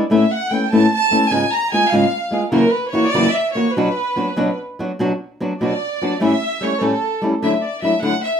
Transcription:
0.10 A2 A3 B3 C#4 E4 E5
0.33 F#5
0.51 A3 B3 C#4 E4 G5
0.72 A2 A3 B3 C#4 E4 A5
0.93 A5
1.11 A3 B3 C#4 E4
1.31 G#2 C#3 G#3 B3 F4 G#4 G#5
1.51 A#5
1.72 G#3 B3 F4 G#4 G#5
1.91 G#2 C#3 G#3 B3 F4 G#4 F5
2.31 G#3 B3 F4 G#4
2.51 F#2 C#3 E3 A#3 E4 F#4 A#4
2.71 B4
2.91 E3 A#3 E4 C#5
2.95 F#4
3.10 F#2 C#3 D5
3.15 E3 A#3 E4 F#4
3.32 E5
3.54 E3 A#3 E4 F#4 C#5
3.75 B2 F#3 B3 D4 F#4 B4
4.16 F#3 B3 D4 F#4
4.36 B2 F#3 B3 D4 F#4
4.79 F#3 B3 D4 F#4
4.99 B2 F#3 B3 D4 F#4
5.40 F#3 B3 D4 F#4
5.61 B2 F#3 B3 D4 F#4 D5
6.02 F#3 B3 D4 F#4
6.20 A2 G3 A3 C#4 E4 E5
6.61 G3 A3 C#4 E4 C#5
6.81 A2 G3 A3 C#4 E4 A4
7.22 G3 A3 C#4 E4
7.42 D3 F#3 A3 D4 E4 E5
7.56 E5
7.63 D5
7.82 F#3 A3 D4 E4 E5
8.02 D3 F#3 A3 D4 E4 F#5
8.24 E5

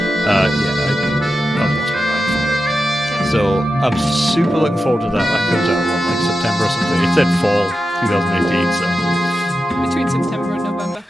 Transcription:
Already playing: F3 A3 D4 A4 B4 F5 D6
0.31 D2
0.82 C2
1.02 D2
1.21 A4
1.55 D2 B4
1.94 C5
2.27 D2
2.67 D5
3.20 D2
3.72 C2
3.92 D2
4.28 A1
4.40 A1 F3 A3
4.47 D4 B4
5.16 A1 B4
5.48 F3
5.52 C4 A4 G#5 C6, shaker
5.58 F4
5.72 shaker
5.88 shaker
6.08 F2, shaker
6.25 shaker
6.45 shaker
6.61 C2, shaker
6.81 F2, shaker
6.96 G#4, shaker
7.17 shaker
7.32 F2, shaker
7.55 shaker
7.68 F4, shaker
7.90 shaker
8.06 F2 G#4, shaker
8.26 shaker
8.40 F3 G#3 C4, shaker
8.45 C5
8.61 shaker
8.77 shaker
8.98 F2, shaker
9.13 shaker
9.35 shaker
9.49 C2, shaker
9.70 F2, shaker
9.86 shaker
10.07 C2, shaker
10.18 F3 G#3
10.23 C4, shaker
10.28 C5
10.43 F2, shaker
10.59 shaker
10.79 triangle, shaker

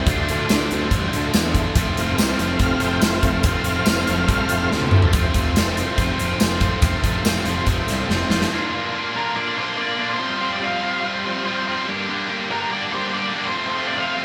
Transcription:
0.07 D2 D3 F3 A3 D4 F4 A4, kick, closed hi-hat
0.11 G4
0.27 D2 A3 D4 F4, closed hi-hat
0.32 F4
0.39 D4 F4 A4
0.49 D2 D3 F3 D4 F4 A4, snare, closed hi-hat, tambourine
0.71 D2 F3 C4 D4 F4 A4, closed hi-hat
0.91 A1 G3, kick, closed hi-hat
1.03 D4 F4 A4
1.12 D2 F3 A3 D4 F4 A4, closed hi-hat
1.23 D4 F4 A4
1.34 E2 D3 F3 D4 F4 A4, snare, closed hi-hat, tambourine
1.44 D4 F4 A4
1.55 F3 D4 F4 A4, kick, closed hi-hat
1.75 F1 F2 C3 F3 A3 C4 F4 A4, kick, closed hi-hat
1.96 F1 A3 C4 F4, closed hi-hat
2.07 C4 F4 A4
2.18 C2 F3 C4 F4 A4, snare, closed hi-hat, tambourine
2.39 F1 F3 C4 F4 A4, closed hi-hat
2.51 C4 F4 A4
2.59 F1 F5, kick, closed hi-hat
2.71 C4 F4 A4
2.80 F1 F3 C4 F4 A4 F#5, closed hi-hat
2.84 G5
2.91 C4 F4 A4
3.02 F1 F3 C4 F4 A4, snare, closed hi-hat, tambourine
3.12 C4 F4 A4, snare
3.23 F1 C4 F4 A4, kick, closed hi-hat
3.43 F1 F2 C3 F3 A3 C4 F4 A4, kick, closed hi-hat
3.64 F1 F5, closed hi-hat
3.77 C4 F4 A4
3.86 F1 F3 C4 F4 A4 F5, snare, closed hi-hat, tambourine
4.07 F1 F3 C4 F4 A4, closed hi-hat
4.21 C4 F4 A4
4.28 C2, kick, closed hi-hat
4.33 F5
4.42 C4 F4 A4
4.49 F1 F3, closed hi-hat
4.53 C4 F4 A4
4.64 C4 F4 A4
4.72 D2 F3 C4 F4 A4, snare
4.81 B3 C4 A4, high tom
4.85 C4 D4 F4
4.90 E4 F4, mid tom
4.94 F3 C4 F4 G4 A4
4.99 A4 B4, floor tom
5.04 C5 D5
5.10 F1 F2 C3 F3 A3 C4 F4 C5 E5, kick, closed hi-hat
5.15 F3 A3 C4 F4 A4
5.26 C4 F4 A4
5.34 F1 F3 A3 C4 F4, kick, closed hi-hat
5.46 C4 F4 A4
5.55 F1 F3 A3 C4 F4 A4, snare, closed hi-hat, tambourine
5.77 F3 A3 C4 F4 A4, closed hi-hat
5.90 C4 F4 A4
5.98 F1 F2 C3 F3 A3 C4 F4, kick, closed hi-hat
6.11 C4 F4 A4
6.19 F1 F3 C4 F4, closed hi-hat
6.24 A4
6.33 C4 F4 A4
6.40 F1 F3 A3 C4 F4 A4, snare, closed hi-hat, tambourine
6.44 F4
6.61 F3 A3 C4 F4, kick, closed hi-hat
6.65 F3 F4 A4
6.82 F1 F2 C3 F3 A3 C4 F4, kick, closed hi-hat
6.86 A4
6.96 C4 F4 A4
7.04 F1 F3 A3 C4 F4, kick, closed hi-hat
7.17 C4 F4 A4
7.24 F1 F3 A3 C4 F4 A4, snare, closed hi-hat, tambourine
7.45 F1 F3 A3 C4 F4, closed hi-hat
7.50 F3 C4 F4 A4
7.60 C4 F4 A4
7.66 F1 F2 C3 F3 A3 C4 F4, kick, closed hi-hat
7.81 C4 F4 A4
7.88 C2 F3 C4 F4, snare, closed hi-hat
7.93 A4
8.01 C4 F4 A4
8.09 F1 F3 A3 C4 F4, snare
8.13 F4 A4
8.30 F1 F3 A3 C4 F4, snare
8.35 A4
8.41 snare
8.51 A#2 D3 A#3 D4 F4 D5
8.73 A#2 D3 A#3 D4 F4
8.93 A#2 D3 A#3 D4 F4
9.14 A#2 D3 A#3 D4 F4 A#4
9.25 A#4
9.35 A#2 D3 A#3 D4 F4 D5
9.56 A#2 D3 A#3 D4 F4 C5
9.77 A#2 D3 A#3 D4 F4 D5
9.98 A#2 D3 A#3 D4 F4
10.09 C5
10.18 C3 F3 G3 C4 F4 C5
10.39 C3 F3 G3 C4 F4
10.53 D5
10.60 C3 F3 G3 C4 F4 F5
10.82 C3 F3 G3 C4 F4
11.03 C3 F3 G3 C4 F4
11.24 C3 F3 G3 C4 F4
11.46 C3 F3 G3 C4 F4
11.66 C3 F3 G3 C4 F4
11.88 G2 D3 G3 A#3 D4 G4 D5
12.08 G2 D3 G3 A#3 D4 G4
12.28 G2 D3 G3 A#3 D4 G4
12.50 G2 D3 G3 A#3 D4 G4 A#4
12.60 A#4
12.70 G2 D3 G3 A#3 D4 G4 D5
12.91 G2 D3 G3 A#3 D4 G4 C5
13.12 G2 D3 G3 A#3 D4 G4 D5
13.33 G2 D3 G3 A#3 D4 G4
13.45 C5
13.52 F2 C3 F3 A3 C4 F4 C5
13.67 C5
13.73 F2 C3 F3 A3 C4 F4
13.87 D5
13.94 F2 C3 F3 A3 C4 F4
13.98 F5
14.16 F2 C3 F3 A3 C4 F4

